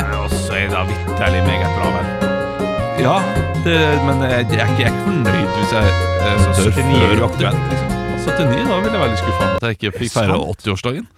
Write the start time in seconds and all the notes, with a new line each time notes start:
Already playing: C#2 G#4 C#5
0.12 C#5, high bongo, high conga, maracas
0.31 F2, high bongo, low bongo, high conga, short guiro, maracas
0.50 G#4, high bongo, high conga, short guiro, maracas
0.69 G#4 C5, high bongo, high conga, long guiro, maracas
0.88 F4, high conga, maracas
1.07 C5 F5, high bongo, high conga, short guiro, maracas
1.26 F2 C4, short guiro, maracas
1.45 A#4 F5, high bongo, high conga, low conga, long guiro, maracas
1.64 F4, high conga, low conga, maracas
1.83 A#1 C5, high bongo, low bongo, high conga, short guiro, maracas
2.02 G#4 C#5, high conga, short guiro, maracas
2.21 C#4, high bongo, high conga, long guiro, maracas
2.40 high bongo, high conga, maracas
2.59 F4 D#5 G#5, high bongo, high conga, short guiro, maracas
2.78 A#2 C#5 F5, high conga, short guiro, maracas
2.97 G#4, high bongo, low conga, long guiro, maracas
3.16 C#4 C5 F5, high bongo, maracas
3.35 F2, high bongo, low bongo, low conga, short guiro, maracas
3.54 G#4, high bongo, low conga, short guiro, maracas
3.73 A#4 F5, cowbell, high conga, long guiro, maracas
3.92 C4, high conga, maracas
4.11 cowbell, high conga, short guiro, maracas
4.30 G#2 F4, cowbell, short guiro, maracas
4.49 G#4 C5, cowbell, high conga, low conga, long guiro, maracas
4.68 C4, high conga, low conga, maracas
4.87 A#1 F4 G#4, cowbell, high conga, short guiro, maracas
5.06 high conga, short guiro, maracas
5.25 C#4 G#4 C#5, cowbell, high conga, long guiro, maracas
5.44 A#4 C#5, high conga, maracas
5.63 F4, cowbell, high conga, short guiro, maracas
5.81 F2 C#4 C#5 F5, cowbell, high conga, short guiro, maracas
6.00 cowbell, high conga, long guiro, maracas
6.19 F4 C5 F5, high conga, maracas
6.38 F2 C#4, cowbell, high conga, short guiro, maracas
6.57 F4, cowbell, short guiro, maracas
6.76 A#4 F5, cowbell, high conga, long guiro, maracas
6.94 C4, high conga, maracas
7.13 cowbell, high conga, short guiro, maracas
7.32 C2 F4, cowbell, short guiro, maracas
7.51 G#4 C5, cowbell, high conga, low conga, long guiro, maracas
7.70 C4, high conga, low conga, maracas
7.89 A#1 F4 G#4, cowbell, high conga, short guiro, maracas
8.08 high conga, short guiro, maracas
8.27 C#4 G#4 C#5, cowbell, high conga, long guiro, maracas
8.46 A#4 C#5, high conga, maracas
8.65 F4, cowbell, high conga, short guiro, maracas
8.83 F2 C#4 C#5 F5, cowbell, high conga, short guiro, maracas
9.03 cowbell, high conga, long guiro, maracas
9.22 F4 C5 F5, high conga, maracas
9.40 F2 C#4, cowbell, high conga, short guiro, maracas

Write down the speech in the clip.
er også er da vitterlig meget bra, vel. Ja, det, men jeg, jeg, er ikke, jeg er ikke fornøyd hvis jeg uh, Så dør 79 er før 80. aktuelt, liksom. 79, da ville jeg være litt skuffa. At jeg ikke fikk feire 80-årsdagen.